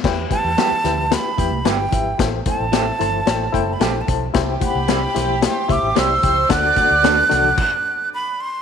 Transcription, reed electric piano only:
<<
  \new Staff \with { instrumentName = "Reed electric piano" } { \time 4/4 \key e \minor \tempo 4 = 111 <e' g' b' g''>8 <e' g' b' g''>8 <e' g' b' g''>8 <e' g' b' g''>8 <e' g' b' g''>8 <e' g' b' g''>8 <e' g' b' g''>8 <e' g' b' e''>8 | <e' a' c'' g''>8 <e' a' c'' g''>8 <e' a' c'' e''>8 <e' a' c'' a''>8 <e' a' c'' g''>8 <e' a' c'' g''>8 <e' a' c'' g''>8 <e' a' c'' a''>8 | <e' g' c'' g''>8 <e' g' c'' fis''>8 <e' g' c'' g''>8 <e' g' c'' g''>8 <e' g' c'' g''>8 <e' g' c'' e''>8 <e' g' c'' d''>8 <e' g' c'' g''>8 | <d' fis' a' fis''>8 <d' fis' a' fis''>8 <d' fis' a' b'>8 <d' fis' a' fis''>8 r2 | }
  \new Staff \with { instrumentName = "Reed electric piano" } { \clef bass \time 4/4 \key e \minor e4. r2 r8 | a,4. r2 r8 | c4. r2 r8 | d4. r2 r8 | }
>>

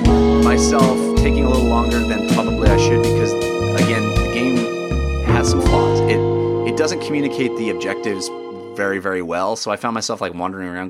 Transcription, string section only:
\new Staff \with { instrumentName = "String section" } { \time 4/4 \key aes \major \tempo 4 = 80 <des'' des'''>4. <fes'' fes'''>2 <ees'' ees'''>8~ | <ees'' ees'''>2. <d'' d'''>8 <aes' f'' c'''>8~ | <aes' f'' c'''>1 | }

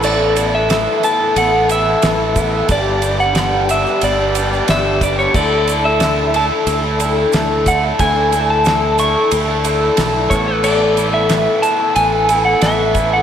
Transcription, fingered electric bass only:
\new Staff \with { instrumentName = "Fingered electric bass" } { \clef bass \time 4/4 \key d \lydian \tempo 4 = 91 a,,4. r8 a,,4 a,,4 | g,,2 g,,4 g,,4 | d,2 d,4 d,4 | d,2 d,4 b,,8 a,,8~ |
a,,4. r8 a,,4 a,,4 | }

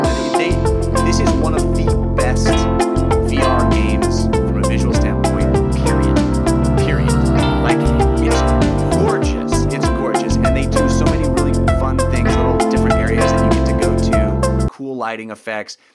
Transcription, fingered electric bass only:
\new Staff \with { instrumentName = "Fingered electric bass" } { \clef bass \time 4/4 \key f \major \tempo 4 = 98 r8. f,,4.~ f,,16 f,,4.~ | f,,8 r16 f,,4~ f,,16 c,8 f,,8 c,4 | c,8. c,4.~ c,16 c,4.~ | c,8 r16 c,4~ c,16 g,,8 e,16 r8. g,,16 r16 |
r8. f,,4.~ f,,16 f,,4.~ | f,,8 r16 f,,4~ f,,16 c,8 f,,8 c,4 | }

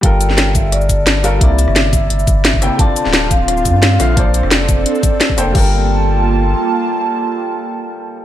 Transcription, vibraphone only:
\new Staff \with { instrumentName = "Vibraphone" } { \time 4/4 \key g \dorian \tempo 4 = 174 g''4. e''8 d''4. f''8 | e''8 e''2. r8 | a''4. f''2 e''8 | d''2. r4 |
g''1~ | g''1 | }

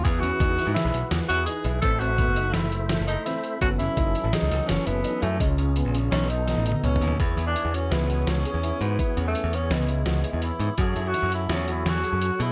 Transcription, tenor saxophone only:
\new Staff \with { instrumentName = "Tenor saxophone" } { \time 5/4 \key e \major \tempo 4 = 168 gis'8 fis'4. e'4 r8 fis'8 gis'4 | a'8 fis'4. e'4 r8 dis'8 e'4 | fis'8 e'4. dis'4 cis'8 b4 a8 | gis8 r4. cis'8 dis'4. cis'4 |
e'8. d'8. cis'8 b4 cis'4. b8 | b8. a8. cis'8 gis2 e'4 | gis'8. fis'8. e'8 cis'8 e'8 fis'4. e'8 | }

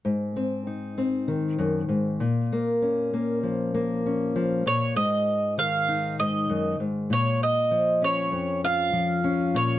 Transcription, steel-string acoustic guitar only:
\new Staff \with { instrumentName = "Steel-string acoustic guitar" } { \clef bass \time 4/4 \key aes \mixolydian \tempo 4 = 98 << { r8 c'8 ees'8 c'2 r8 | bes8 des'8 bes4 bes8 des'4 r8 | r4. ees'2 r8 | r4 des'4 f'4 des'8 r8 | } \\ { aes,2 ees8 ges,8 aes,8 bes,8~ | bes,4. f4. f8 bes,8 | aes,4 ees4 aes,8 ges,8 aes,8 bes,8~ | bes,8 f4 f,4 f4 bes,8 | } >> }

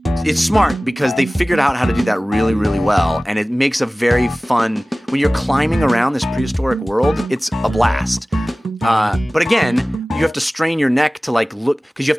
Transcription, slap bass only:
\new Staff \with { instrumentName = "Slap bass" } { \clef bass \time 4/4 \key b \mixolydian \tempo 4 = 92 e,8. d,16 r4. r16 e,16 r8 d,16 d,16 | e,,8 e,,8 r4 r16 e,,8 r4 r16 | b,,8. a,,16 r8 b,,8 r8. a,,16 r8 b,,16 a,,16 | r16 b,,16 r16 a,,16 r8 a,8 b,16 r8 b,16 b,,16 r16 dis,16 r16 | }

